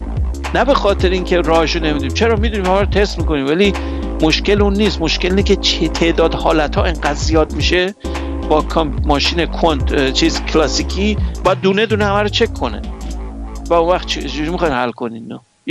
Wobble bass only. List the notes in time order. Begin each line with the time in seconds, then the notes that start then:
0.06 A1
0.33 C#2
0.61 G1
0.89 C#2
1.16 A1
1.54 A1
1.99 E2
2.37 C#2
2.64 A1
2.92 A1
3.19 A1
3.64 C#2
4.02 A1
4.47 A1
4.74 C#2
5.02 G1
5.29 C#2
5.57 A1
5.94 A1
6.39 G1
6.67 A1
6.95 A1
7.49 C#2
7.60 A1
8.04 C#2
8.43 A1
8.87 A1
9.15 C#2
9.42 G1
9.70 C#2
9.97 A1
10.35 A1
10.80 C#2
11.18 A1
12.00 A1